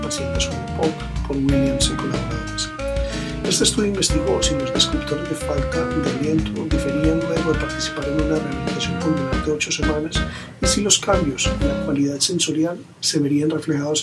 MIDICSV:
0, 0, Header, 1, 6, 480
1, 0, Start_track
1, 0, Tempo, 652884
1, 1096, Time_signature, 4, 2, 24, 8
1, 9967, End_track
2, 0, Start_track
2, 0, Title_t, "Tenor saxophone"
2, 0, Program_c, 0, 66
2, 0, Note_on_c, 0, 62, 98
2, 133, Note_on_c, 0, 61, 86
2, 144, Note_off_c, 0, 62, 0
2, 373, Note_on_c, 0, 58, 80
2, 384, Note_off_c, 0, 61, 0
2, 854, Note_off_c, 0, 58, 0
2, 1115, Note_on_c, 0, 61, 92
2, 1352, Note_on_c, 0, 63, 82
2, 1363, Note_off_c, 0, 61, 0
2, 1567, Note_off_c, 0, 63, 0
2, 1571, Note_on_c, 0, 64, 93
2, 1697, Note_on_c, 0, 63, 92
2, 1708, Note_off_c, 0, 64, 0
2, 2042, Note_off_c, 0, 63, 0
2, 2047, Note_on_c, 0, 61, 96
2, 2275, Note_off_c, 0, 61, 0
2, 2281, Note_on_c, 0, 57, 81
2, 2740, Note_off_c, 0, 57, 0
2, 3011, Note_on_c, 0, 60, 94
2, 3491, Note_on_c, 0, 64, 101
2, 3502, Note_off_c, 0, 60, 0
2, 3627, Note_on_c, 0, 62, 98
2, 3638, Note_off_c, 0, 64, 0
2, 3970, Note_off_c, 0, 62, 0
2, 3975, Note_on_c, 0, 60, 79
2, 4200, Note_off_c, 0, 60, 0
2, 4213, Note_on_c, 0, 59, 83
2, 4666, Note_off_c, 0, 59, 0
2, 4934, Note_on_c, 0, 61, 99
2, 5414, Note_on_c, 0, 65, 90
2, 5425, Note_off_c, 0, 61, 0
2, 5541, Note_off_c, 0, 65, 0
2, 5545, Note_on_c, 0, 63, 106
2, 5902, Note_on_c, 0, 61, 88
2, 5913, Note_off_c, 0, 63, 0
2, 6144, Note_on_c, 0, 58, 89
2, 6155, Note_off_c, 0, 61, 0
2, 6621, Note_on_c, 0, 60, 87
2, 6632, Note_off_c, 0, 58, 0
2, 6857, Note_off_c, 0, 60, 0
2, 6861, Note_on_c, 0, 63, 82
2, 6921, Note_off_c, 0, 63, 0
2, 7226, Note_on_c, 0, 63, 93
2, 7281, Note_off_c, 0, 63, 0
2, 7468, Note_on_c, 0, 63, 91
2, 7522, Note_off_c, 0, 63, 0
2, 7814, Note_on_c, 0, 60, 86
2, 7876, Note_off_c, 0, 60, 0
2, 8175, Note_on_c, 0, 60, 82
2, 8233, Note_off_c, 0, 60, 0
2, 8412, Note_on_c, 0, 60, 74
2, 8471, Note_off_c, 0, 60, 0
2, 8536, Note_on_c, 0, 61, 82
2, 8760, Note_off_c, 0, 61, 0
2, 9967, End_track
3, 0, Start_track
3, 0, Title_t, "Tine electric piano"
3, 0, Program_c, 1, 4
3, 370, Note_on_c, 1, 50, 59
3, 372, Note_on_c, 1, 54, 54
3, 378, Note_on_c, 1, 56, 55
3, 381, Note_on_c, 1, 47, 57
3, 385, Note_on_c, 1, 62, 68
3, 837, Note_off_c, 1, 50, 0
3, 838, Note_off_c, 1, 54, 0
3, 841, Note_off_c, 1, 56, 0
3, 843, Note_off_c, 1, 47, 0
3, 845, Note_off_c, 1, 62, 0
3, 1091, Note_on_c, 1, 49, 72
3, 1098, Note_on_c, 1, 52, 59
3, 1101, Note_on_c, 1, 56, 63
3, 1103, Note_on_c, 1, 59, 61
3, 1108, Note_on_c, 1, 63, 76
3, 1717, Note_off_c, 1, 49, 0
3, 1720, Note_off_c, 1, 52, 0
3, 1722, Note_off_c, 1, 56, 0
3, 1722, Note_off_c, 1, 59, 0
3, 1725, Note_off_c, 1, 63, 0
3, 2292, Note_on_c, 1, 49, 60
3, 2295, Note_on_c, 1, 52, 55
3, 2297, Note_on_c, 1, 68, 58
3, 2302, Note_on_c, 1, 59, 60
3, 2306, Note_on_c, 1, 63, 72
3, 2759, Note_off_c, 1, 49, 0
3, 2761, Note_off_c, 1, 52, 0
3, 2762, Note_off_c, 1, 68, 0
3, 2764, Note_off_c, 1, 59, 0
3, 2766, Note_off_c, 1, 63, 0
3, 3013, Note_on_c, 1, 48, 65
3, 3014, Note_on_c, 1, 54, 64
3, 3017, Note_on_c, 1, 57, 68
3, 3022, Note_on_c, 1, 64, 80
3, 3022, Note_on_c, 1, 71, 68
3, 3638, Note_off_c, 1, 48, 0
3, 3639, Note_off_c, 1, 54, 0
3, 3640, Note_off_c, 1, 57, 0
3, 3643, Note_off_c, 1, 64, 0
3, 3643, Note_off_c, 1, 71, 0
3, 4212, Note_on_c, 1, 48, 61
3, 4216, Note_on_c, 1, 54, 57
3, 4219, Note_on_c, 1, 57, 54
3, 4225, Note_on_c, 1, 59, 58
3, 4228, Note_on_c, 1, 64, 68
3, 4679, Note_off_c, 1, 48, 0
3, 4681, Note_off_c, 1, 54, 0
3, 4683, Note_off_c, 1, 57, 0
3, 4686, Note_off_c, 1, 59, 0
3, 4687, Note_off_c, 1, 64, 0
3, 4933, Note_on_c, 1, 49, 67
3, 4937, Note_on_c, 1, 53, 67
3, 4938, Note_on_c, 1, 56, 58
3, 4941, Note_on_c, 1, 72, 61
3, 4945, Note_on_c, 1, 63, 75
3, 5558, Note_off_c, 1, 49, 0
3, 5561, Note_off_c, 1, 53, 0
3, 5561, Note_off_c, 1, 56, 0
3, 5563, Note_off_c, 1, 72, 0
3, 5565, Note_off_c, 1, 63, 0
3, 6134, Note_on_c, 1, 49, 55
3, 6138, Note_on_c, 1, 53, 55
3, 6140, Note_on_c, 1, 56, 54
3, 6142, Note_on_c, 1, 60, 60
3, 6144, Note_on_c, 1, 63, 68
3, 6601, Note_off_c, 1, 49, 0
3, 6602, Note_off_c, 1, 53, 0
3, 6603, Note_off_c, 1, 56, 0
3, 6605, Note_off_c, 1, 60, 0
3, 6605, Note_off_c, 1, 63, 0
3, 6862, Note_on_c, 1, 51, 95
3, 6862, Note_on_c, 1, 54, 83
3, 6863, Note_on_c, 1, 58, 99
3, 6941, Note_off_c, 1, 51, 0
3, 6941, Note_off_c, 1, 54, 0
3, 6942, Note_off_c, 1, 58, 0
3, 7227, Note_on_c, 1, 58, 80
3, 7229, Note_on_c, 1, 54, 87
3, 7230, Note_on_c, 1, 51, 91
3, 7299, Note_off_c, 1, 58, 0
3, 7301, Note_off_c, 1, 51, 0
3, 7301, Note_off_c, 1, 54, 0
3, 7472, Note_on_c, 1, 51, 88
3, 7475, Note_on_c, 1, 54, 94
3, 7475, Note_on_c, 1, 58, 94
3, 7542, Note_off_c, 1, 51, 0
3, 7544, Note_off_c, 1, 54, 0
3, 7544, Note_off_c, 1, 58, 0
3, 7823, Note_on_c, 1, 56, 74
3, 7825, Note_on_c, 1, 54, 85
3, 7825, Note_on_c, 1, 60, 86
3, 7902, Note_off_c, 1, 56, 0
3, 7903, Note_off_c, 1, 54, 0
3, 7903, Note_off_c, 1, 60, 0
3, 8192, Note_on_c, 1, 56, 87
3, 8192, Note_on_c, 1, 60, 85
3, 8193, Note_on_c, 1, 54, 88
3, 8262, Note_off_c, 1, 56, 0
3, 8262, Note_off_c, 1, 60, 0
3, 8263, Note_off_c, 1, 54, 0
3, 8427, Note_on_c, 1, 60, 81
3, 8429, Note_on_c, 1, 54, 87
3, 8431, Note_on_c, 1, 56, 83
3, 8499, Note_off_c, 1, 60, 0
3, 8500, Note_off_c, 1, 54, 0
3, 8502, Note_off_c, 1, 56, 0
3, 8543, Note_on_c, 1, 53, 67
3, 8544, Note_on_c, 1, 49, 66
3, 8544, Note_on_c, 1, 56, 65
3, 8544, Note_on_c, 1, 63, 77
3, 8545, Note_on_c, 1, 72, 63
3, 8764, Note_off_c, 1, 53, 0
3, 8765, Note_off_c, 1, 49, 0
3, 8765, Note_off_c, 1, 56, 0
3, 8765, Note_off_c, 1, 63, 0
3, 8765, Note_off_c, 1, 72, 0
3, 9967, End_track
4, 0, Start_track
4, 0, Title_t, "Fretless electric bass"
4, 0, Program_c, 2, 35
4, 133, Note_on_c, 2, 40, 83
4, 418, Note_off_c, 2, 40, 0
4, 504, Note_on_c, 2, 40, 78
4, 592, Note_off_c, 2, 40, 0
4, 735, Note_on_c, 2, 34, 83
4, 1012, Note_off_c, 2, 34, 0
4, 1094, Note_on_c, 2, 33, 85
4, 1281, Note_off_c, 2, 33, 0
4, 1333, Note_on_c, 2, 33, 89
4, 1432, Note_off_c, 2, 33, 0
4, 1576, Note_on_c, 2, 32, 93
4, 1948, Note_off_c, 2, 32, 0
4, 2055, Note_on_c, 2, 33, 80
4, 2340, Note_off_c, 2, 33, 0
4, 2420, Note_on_c, 2, 33, 70
4, 2510, Note_off_c, 2, 33, 0
4, 2660, Note_on_c, 2, 35, 84
4, 2936, Note_off_c, 2, 35, 0
4, 3012, Note_on_c, 2, 38, 86
4, 3201, Note_off_c, 2, 38, 0
4, 3256, Note_on_c, 2, 38, 86
4, 3355, Note_off_c, 2, 38, 0
4, 3505, Note_on_c, 2, 36, 96
4, 3874, Note_off_c, 2, 36, 0
4, 3981, Note_on_c, 2, 38, 78
4, 4264, Note_off_c, 2, 38, 0
4, 4347, Note_on_c, 2, 38, 78
4, 4435, Note_off_c, 2, 38, 0
4, 4585, Note_on_c, 2, 44, 92
4, 4859, Note_off_c, 2, 44, 0
4, 4932, Note_on_c, 2, 37, 87
4, 5120, Note_off_c, 2, 37, 0
4, 5176, Note_on_c, 2, 37, 85
4, 5275, Note_off_c, 2, 37, 0
4, 5412, Note_on_c, 2, 36, 95
4, 5787, Note_off_c, 2, 36, 0
4, 5902, Note_on_c, 2, 37, 81
4, 6184, Note_off_c, 2, 37, 0
4, 6271, Note_on_c, 2, 37, 80
4, 6357, Note_off_c, 2, 37, 0
4, 6502, Note_on_c, 2, 41, 88
4, 6778, Note_off_c, 2, 41, 0
4, 6857, Note_on_c, 2, 39, 77
4, 6952, Note_off_c, 2, 39, 0
4, 7226, Note_on_c, 2, 39, 93
4, 7310, Note_off_c, 2, 39, 0
4, 7465, Note_on_c, 2, 39, 86
4, 7550, Note_off_c, 2, 39, 0
4, 7817, Note_on_c, 2, 32, 89
4, 7912, Note_off_c, 2, 32, 0
4, 8185, Note_on_c, 2, 32, 82
4, 8270, Note_off_c, 2, 32, 0
4, 8424, Note_on_c, 2, 32, 92
4, 8510, Note_off_c, 2, 32, 0
4, 8539, Note_on_c, 2, 37, 93
4, 8762, Note_off_c, 2, 37, 0
4, 9967, End_track
5, 0, Start_track
5, 0, Title_t, "Muted fretless electric bass strokes"
5, 616, Note_on_c, 9, 29, 32
5, 689, Note_off_c, 9, 29, 0
5, 3386, Note_on_c, 9, 29, 37
5, 3459, Note_off_c, 9, 29, 0
5, 4457, Note_on_c, 9, 29, 36
5, 4531, Note_off_c, 9, 29, 0
5, 5304, Note_on_c, 9, 29, 40
5, 5378, Note_off_c, 9, 29, 0
5, 9967, End_track
6, 0, Start_track
6, 0, Title_t, "Drums"
6, 19, Note_on_c, 9, 51, 59
6, 92, Note_off_c, 9, 51, 0
6, 129, Note_on_c, 9, 51, 77
6, 203, Note_off_c, 9, 51, 0
6, 258, Note_on_c, 9, 51, 65
6, 259, Note_on_c, 9, 36, 81
6, 332, Note_off_c, 9, 51, 0
6, 333, Note_off_c, 9, 36, 0
6, 372, Note_on_c, 9, 44, 80
6, 373, Note_on_c, 9, 38, 30
6, 445, Note_off_c, 9, 44, 0
6, 446, Note_off_c, 9, 38, 0
6, 496, Note_on_c, 9, 51, 59
6, 569, Note_off_c, 9, 51, 0
6, 609, Note_on_c, 9, 51, 84
6, 610, Note_on_c, 9, 38, 105
6, 682, Note_off_c, 9, 51, 0
6, 683, Note_off_c, 9, 38, 0
6, 734, Note_on_c, 9, 51, 62
6, 807, Note_off_c, 9, 51, 0
6, 850, Note_on_c, 9, 44, 72
6, 852, Note_on_c, 9, 36, 58
6, 924, Note_off_c, 9, 44, 0
6, 925, Note_off_c, 9, 36, 0
6, 978, Note_on_c, 9, 51, 47
6, 1051, Note_off_c, 9, 51, 0
6, 1094, Note_on_c, 9, 36, 95
6, 1094, Note_on_c, 9, 51, 82
6, 1167, Note_off_c, 9, 51, 0
6, 1168, Note_off_c, 9, 36, 0
6, 1222, Note_on_c, 9, 51, 55
6, 1295, Note_off_c, 9, 51, 0
6, 1333, Note_on_c, 9, 44, 78
6, 1334, Note_on_c, 9, 36, 78
6, 1407, Note_off_c, 9, 36, 0
6, 1407, Note_off_c, 9, 44, 0
6, 1462, Note_on_c, 9, 38, 31
6, 1462, Note_on_c, 9, 51, 68
6, 1535, Note_off_c, 9, 51, 0
6, 1536, Note_off_c, 9, 38, 0
6, 1572, Note_on_c, 9, 51, 78
6, 1573, Note_on_c, 9, 38, 105
6, 1646, Note_off_c, 9, 38, 0
6, 1646, Note_off_c, 9, 51, 0
6, 1697, Note_on_c, 9, 51, 59
6, 1700, Note_on_c, 9, 36, 63
6, 1771, Note_off_c, 9, 51, 0
6, 1773, Note_off_c, 9, 36, 0
6, 1815, Note_on_c, 9, 44, 72
6, 1888, Note_off_c, 9, 44, 0
6, 1941, Note_on_c, 9, 51, 54
6, 2014, Note_off_c, 9, 51, 0
6, 2052, Note_on_c, 9, 51, 70
6, 2126, Note_off_c, 9, 51, 0
6, 2178, Note_on_c, 9, 51, 63
6, 2179, Note_on_c, 9, 36, 70
6, 2252, Note_off_c, 9, 51, 0
6, 2253, Note_off_c, 9, 36, 0
6, 2293, Note_on_c, 9, 44, 79
6, 2294, Note_on_c, 9, 38, 27
6, 2367, Note_off_c, 9, 44, 0
6, 2368, Note_off_c, 9, 38, 0
6, 2421, Note_on_c, 9, 51, 59
6, 2494, Note_off_c, 9, 51, 0
6, 2532, Note_on_c, 9, 51, 78
6, 2533, Note_on_c, 9, 38, 103
6, 2606, Note_off_c, 9, 51, 0
6, 2607, Note_off_c, 9, 38, 0
6, 2659, Note_on_c, 9, 51, 63
6, 2732, Note_off_c, 9, 51, 0
6, 2771, Note_on_c, 9, 44, 71
6, 2845, Note_off_c, 9, 44, 0
6, 2900, Note_on_c, 9, 51, 48
6, 2901, Note_on_c, 9, 38, 30
6, 2974, Note_off_c, 9, 38, 0
6, 2974, Note_off_c, 9, 51, 0
6, 3012, Note_on_c, 9, 51, 76
6, 3013, Note_on_c, 9, 36, 88
6, 3085, Note_off_c, 9, 51, 0
6, 3087, Note_off_c, 9, 36, 0
6, 3140, Note_on_c, 9, 51, 56
6, 3213, Note_off_c, 9, 51, 0
6, 3255, Note_on_c, 9, 36, 76
6, 3256, Note_on_c, 9, 44, 72
6, 3328, Note_off_c, 9, 36, 0
6, 3330, Note_off_c, 9, 44, 0
6, 3379, Note_on_c, 9, 51, 57
6, 3453, Note_off_c, 9, 51, 0
6, 3494, Note_on_c, 9, 38, 106
6, 3494, Note_on_c, 9, 51, 75
6, 3567, Note_off_c, 9, 51, 0
6, 3568, Note_off_c, 9, 38, 0
6, 3619, Note_on_c, 9, 51, 52
6, 3620, Note_on_c, 9, 36, 72
6, 3692, Note_off_c, 9, 51, 0
6, 3694, Note_off_c, 9, 36, 0
6, 3735, Note_on_c, 9, 44, 73
6, 3809, Note_off_c, 9, 44, 0
6, 3861, Note_on_c, 9, 51, 60
6, 3935, Note_off_c, 9, 51, 0
6, 3975, Note_on_c, 9, 51, 77
6, 4048, Note_off_c, 9, 51, 0
6, 4101, Note_on_c, 9, 36, 72
6, 4102, Note_on_c, 9, 51, 60
6, 4175, Note_off_c, 9, 36, 0
6, 4175, Note_off_c, 9, 51, 0
6, 4219, Note_on_c, 9, 44, 80
6, 4220, Note_on_c, 9, 38, 31
6, 4293, Note_off_c, 9, 44, 0
6, 4294, Note_off_c, 9, 38, 0
6, 4344, Note_on_c, 9, 51, 55
6, 4418, Note_off_c, 9, 51, 0
6, 4456, Note_on_c, 9, 51, 72
6, 4457, Note_on_c, 9, 38, 97
6, 4529, Note_off_c, 9, 51, 0
6, 4530, Note_off_c, 9, 38, 0
6, 4583, Note_on_c, 9, 51, 64
6, 4657, Note_off_c, 9, 51, 0
6, 4695, Note_on_c, 9, 36, 60
6, 4695, Note_on_c, 9, 44, 72
6, 4769, Note_off_c, 9, 36, 0
6, 4769, Note_off_c, 9, 44, 0
6, 4823, Note_on_c, 9, 51, 59
6, 4896, Note_off_c, 9, 51, 0
6, 4934, Note_on_c, 9, 51, 78
6, 4935, Note_on_c, 9, 36, 97
6, 5007, Note_off_c, 9, 51, 0
6, 5008, Note_off_c, 9, 36, 0
6, 5062, Note_on_c, 9, 51, 56
6, 5135, Note_off_c, 9, 51, 0
6, 5176, Note_on_c, 9, 36, 82
6, 5177, Note_on_c, 9, 44, 80
6, 5250, Note_off_c, 9, 36, 0
6, 5251, Note_off_c, 9, 44, 0
6, 5302, Note_on_c, 9, 51, 68
6, 5303, Note_on_c, 9, 38, 29
6, 5376, Note_off_c, 9, 38, 0
6, 5376, Note_off_c, 9, 51, 0
6, 5414, Note_on_c, 9, 51, 89
6, 5415, Note_on_c, 9, 38, 100
6, 5488, Note_off_c, 9, 38, 0
6, 5488, Note_off_c, 9, 51, 0
6, 5542, Note_on_c, 9, 36, 73
6, 5544, Note_on_c, 9, 51, 58
6, 5616, Note_off_c, 9, 36, 0
6, 5617, Note_off_c, 9, 51, 0
6, 5654, Note_on_c, 9, 44, 80
6, 5728, Note_off_c, 9, 44, 0
6, 5782, Note_on_c, 9, 51, 62
6, 5856, Note_off_c, 9, 51, 0
6, 5896, Note_on_c, 9, 51, 76
6, 5970, Note_off_c, 9, 51, 0
6, 6022, Note_on_c, 9, 36, 78
6, 6022, Note_on_c, 9, 51, 68
6, 6095, Note_off_c, 9, 36, 0
6, 6095, Note_off_c, 9, 51, 0
6, 6137, Note_on_c, 9, 44, 73
6, 6138, Note_on_c, 9, 38, 31
6, 6211, Note_off_c, 9, 44, 0
6, 6212, Note_off_c, 9, 38, 0
6, 6262, Note_on_c, 9, 51, 61
6, 6336, Note_off_c, 9, 51, 0
6, 6376, Note_on_c, 9, 38, 103
6, 6376, Note_on_c, 9, 51, 79
6, 6449, Note_off_c, 9, 51, 0
6, 6450, Note_off_c, 9, 38, 0
6, 6502, Note_on_c, 9, 51, 62
6, 6576, Note_off_c, 9, 51, 0
6, 6618, Note_on_c, 9, 44, 68
6, 6691, Note_off_c, 9, 44, 0
6, 6742, Note_on_c, 9, 38, 27
6, 6742, Note_on_c, 9, 51, 54
6, 6815, Note_off_c, 9, 51, 0
6, 6816, Note_off_c, 9, 38, 0
6, 6854, Note_on_c, 9, 38, 90
6, 6857, Note_on_c, 9, 36, 78
6, 6928, Note_off_c, 9, 38, 0
6, 6931, Note_off_c, 9, 36, 0
6, 7223, Note_on_c, 9, 38, 94
6, 7224, Note_on_c, 9, 36, 87
6, 7296, Note_off_c, 9, 38, 0
6, 7298, Note_off_c, 9, 36, 0
6, 7465, Note_on_c, 9, 36, 82
6, 7465, Note_on_c, 9, 38, 86
6, 7538, Note_off_c, 9, 36, 0
6, 7539, Note_off_c, 9, 38, 0
6, 7819, Note_on_c, 9, 36, 87
6, 7821, Note_on_c, 9, 38, 83
6, 7893, Note_off_c, 9, 36, 0
6, 7895, Note_off_c, 9, 38, 0
6, 8186, Note_on_c, 9, 36, 78
6, 8187, Note_on_c, 9, 38, 87
6, 8259, Note_off_c, 9, 36, 0
6, 8260, Note_off_c, 9, 38, 0
6, 8425, Note_on_c, 9, 36, 94
6, 8425, Note_on_c, 9, 38, 85
6, 8498, Note_off_c, 9, 36, 0
6, 8499, Note_off_c, 9, 38, 0
6, 8539, Note_on_c, 9, 36, 82
6, 8539, Note_on_c, 9, 49, 68
6, 8612, Note_off_c, 9, 36, 0
6, 8612, Note_off_c, 9, 49, 0
6, 9967, End_track
0, 0, End_of_file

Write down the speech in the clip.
pacientes con EPOC por Williams y colaboradores. Este estudio investigó si los descriptores de falta de aliento diferían luego de participar en una rehabilitación pulmonar de 8 semanas y si los cambios en la cualidad sensorial se verían reflejados